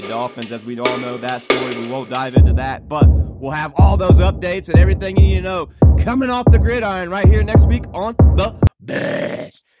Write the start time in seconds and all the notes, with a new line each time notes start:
0.42 closed hi-hat
0.85 snare, closed hi-hat
1.29 closed hi-hat
1.50 snare
1.72 closed hi-hat
1.84 closed hi-hat
2.15 closed hi-hat
2.36 kick, crash
3.01 kick
3.79 kick
4.09 kick
4.74 kick
5.17 kick
5.82 kick
6.47 kick
7.24 kick
7.55 kick
8.19 kick
8.63 kick